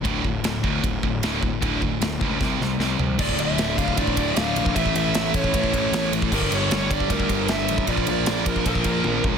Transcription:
<<
  \new Staff \with { instrumentName = "Lead electric guitar" } { \time 4/4 \key d \minor \tempo 4 = 154 r1 | r1 | d''8 e''4 f''8 d''4 f''4 | e''8 e''4 cis''8 cis''4. r8 |
bes'8 cis''4 d''8 bes'4 e''4 | d''8 d''4 bes'8 bes'4. r8 | }
  \new Staff \with { instrumentName = "String section" } { \time 4/4 \key d \minor r1 | r1 | <d' d'' a''>1 | <a e'>1 |
<g d'>1 | <bes f' bes'>1 | }
  \new Staff \with { instrumentName = "Distorted electric guitar" } { \clef bass \time 4/4 \key d \minor <d, a, d>8 <d, a,>8 <d, a,>8 <d, a, d>8 <d, a,>8 <d, a,>8 <d, a, d>8 <d, a,>8 | <d, a, d>8 <d, a,>8 <d, a,>8 <d, a, d>8 <c g c'>8 <c g>8 <c g c'>8 <c g>8 | <d, a, d>2 <d, a, d>2 | <a, e a>2 <a, e a>2 |
<g, d g>2 <g, d g>2 | <bes, f bes>2 <bes, f bes>2 | }
  \new Staff \with { instrumentName = "Distorted electric guitar" } { \clef bass \time 4/4 \key d \minor <d, a, d>8 <d, a,>8 <d, a,>8 <d, a, d>8 <d, a,>8 <d, a,>8 <d, a, d>8 <d, a,>8 | <d, a, d>8 <d, a,>8 <d, a,>8 <d, a, d>8 <c g c'>8 <c g>8 <c g c'>8 <c g>8 | <d, a, d>1 | <a, e a>1 |
<g, d g>1 | <bes, f bes>1 | }
  \new Staff \with { instrumentName = "Picked electric bass" } { \clef bass \time 4/4 \key d \minor d,,8 d,,8 d,,8 d,8 d,,8 d,,8 d,,4 | d,,4 d,,8 cis,8 c,8 c,8 c,8 c,8 | d,,8 d,,8 d,,8 d,,8 a,,8 d,,8 d,,8 bes,,8 | a,,8 a,,8 a,,8 a,,8 a,,8 a,,8 a,,8 a,,8 |
g,,8 g,,8 g,,8 g,,8 d,8 g,,8 g,,8 a,,8 | bes,,8 bes,,8 bes,,8 bes,,8 bes,,8 bes,,8 bes,,8 cis,8 | }
  \new DrumStaff \with { instrumentName = "Drums" } \drummode { \time 4/4 <bd rb>8 bd8 <rb sn>8 bd8 <bd rb>8 bd8 <rb sn>8 bd8 | <bd rb>8 bd8 <rb sn>8 bd8 <bd sn>8 sn8 sn8 tomfh8 | <cymc bd>16 bd16 cymr8 <cymr sn>8 <bd cymr>16 bd16 <bd cymr>16 bd16 <bd cymr>8 <cymr sn>8 cymr16 bd16 | <bd cymr>16 bd16 cymr8 <cymr sn>8 <bd cymr>16 bd16 <bd cymr>16 bd16 <bd cymr>8 <cymr sn>8 cymr16 bd16 |
<cymc bd>16 bd16 cymr8 <cymr sn>8 <bd cymr>16 bd16 <bd cymr>16 bd16 <bd cymr>8 <cymr sn>8 cymr16 bd16 | <bd cymr>16 bd16 cymr8 <cymr sn>8 <bd cymr>16 bd16 <bd cymr>16 bd16 <bd cymr>8 tommh8 bd8 | }
>>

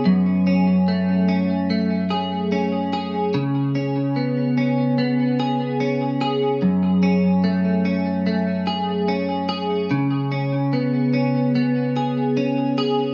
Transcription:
\new Staff \with { instrumentName = "Clean electric guitar" } { \time 4/4 \key fis \minor \tempo 4 = 73 fis,8 cis'8 a8 cis'8 a8 gis'8 cis'8 gis'8 | cis8 cis'8 b8 cis'8 b8 gis'8 cis'8 gis'8 | fis,8 cis'8 a8 cis'8 a8 gis'8 cis'8 gis'8 | cis8 cis'8 b8 cis'8 b8 gis'8 cis'8 gis'8 | }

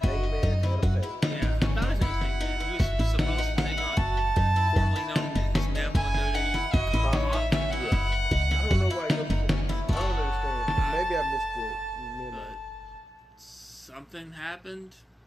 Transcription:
<<
  \new Staff \with { instrumentName = "Violin" } { \time 5/4 \key fis \dorian \tempo 4 = 152 dis''2 r2. | fis''2 e''4 fis''4 fis''4 | a''1 r4 | gis''4 fis''4 dis''4 cis''8 e''8 e''8 fis''8~ |
fis''1 r4 | a''1~ a''4~ | a''1~ a''4 | }
  \new Staff \with { instrumentName = "Twelve-string acoustic guitar" } { \time 5/4 \key fis \dorian fis'4 dis'8 e'8 fis'8 e'8 dis'8 dis'8 cis'8 dis'8 | e'4 dis'8 e'8 fis'8 e'8 dis'8 dis'8 cis'8 e'8 | fis'4 dis'8 e'8 fis'8 e'8 dis'8 dis'8 cis'8 dis'8 | e'4 dis'8 e'8 fis'8 e'8 dis'8 dis'8 cis'8 e'8 |
e'4 dis'8 e'8 fis'8 e'8 dis'8 dis'8 cis'8 e'8 | <fis' a' cis'' fis''>1~ <fis' a' cis'' fis''>4~ | <fis' a' cis'' fis''>1~ <fis' a' cis'' fis''>4 | }
  \new Staff \with { instrumentName = "FM bass" } { \clef bass \time 5/4 \key fis \dorian fis,,4 fis,4 fis,8 r4 a,,8 gis,,8 fis,,8 | fis,,2 fis,,8 a,,2~ a,,8 | fis,,4 fis,4 fis,8 r4 fis,,4. | fis,,2 fis,,8 a,,2~ a,,8 |
fis,,4 cis,4 fis,8 r4 fis,,4. | fis,,1~ fis,,4~ | fis,,1~ fis,,4 | }
  \new DrumStaff \with { instrumentName = "Drums" } \drummode { \time 5/4 <hh bd>8 hh8 <hh bd>8 <hh sn>8 <hh bd>8 hh8 <hh sn>8 <hh sn>8 <hh sn>8 <hh sn>8 | <hh bd>8 <hh sn>8 hh8 hh8 <hh bd sn>8 hh8 <hh sn>8 hh8 <hh sn>8 hh8 | <hh bd>8 hh8 <hh bd>8 hh8 <hh bd>8 hh8 <hh sn>8 hh8 <hh sn>8 hh8 | <hh bd>8 <hh sn>8 hh8 <hh sn>8 <hh bd sn>8 hh8 <hh sn>8 hh8 <hh sn>8 hh8 |
<hh bd>8 hh8 <hh bd>8 <hh sn>8 <hh bd>8 hh8 <hh sn>8 <hh sn>8 <hh sn>8 <hh sn>8 | <cymc bd>4 r4 sn16 bd8. r4 r4 | r4 r4 r4 r4 r4 | }
>>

